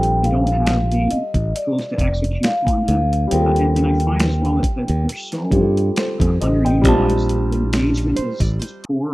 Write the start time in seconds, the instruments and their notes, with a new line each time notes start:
Already playing: fingered electric bass A#1, upright piano G3 C4 F4 A4, vibraphone G5
0.03 closed hi-hat
0.24 vibraphone F5, closed hi-hat
0.47 closed hi-hat
0.67 finger snap, snare, closed hi-hat
0.92 closed hi-hat
1.11 vibraphone D#5, muted fingered electric bass stroke, closed hi-hat
1.34 fingered electric bass A1, kick, closed hi-hat
1.55 vibraphone D5, closed hi-hat
1.79 snare, closed hi-hat
1.98 fingered electric bass F1, kick, closed hi-hat
2.24 closed hi-hat
2.43 vibraphone F5, finger snap, snare, closed hi-hat
2.67 kick, closed hi-hat
2.88 fingered electric bass D2, closed hi-hat
3.13 closed hi-hat
3.27 upright piano G3 C4, vibraphone G5, closed hi-hat
3.32 fingered electric bass D#2, upright piano F4 G#4
3.41 upright piano A4
3.56 closed hi-hat
3.76 closed hi-hat
4.00 closed hi-hat
4.20 finger snap, snare, closed hi-hat
4.45 closed hi-hat
4.63 muted fingered electric bass stroke, kick, closed hi-hat
4.88 fingered electric bass D#2, closed hi-hat
5.09 closed hi-hat
5.32 snare, closed hi-hat
5.50 fingered electric bass G2, upright piano G3 C4 F4 G4, kick, closed hi-hat
5.60 upright piano A4
5.77 closed hi-hat
5.96 upright piano A4 C5, finger snap, snare, closed hi-hat
6.20 fingered electric bass F2, kick, closed hi-hat
6.41 fingered electric bass A1, upright piano C5 D#5, closed hi-hat
6.65 upright piano D#5 G5, closed hi-hat
6.82 fingered electric bass A#1, upright piano G3 C4, kick, closed hi-hat
6.86 upright piano F4 A5
7.10 closed hi-hat
7.29 closed hi-hat
7.52 closed hi-hat
7.73 finger snap, snare, closed hi-hat
7.97 closed hi-hat
8.16 hollow-body jazz guitar C5, muted fingered electric bass stroke, closed hi-hat
8.40 fingered electric bass A1, hollow-body jazz guitar D5, kick, closed hi-hat
8.59 hollow-body jazz guitar C5, closed hi-hat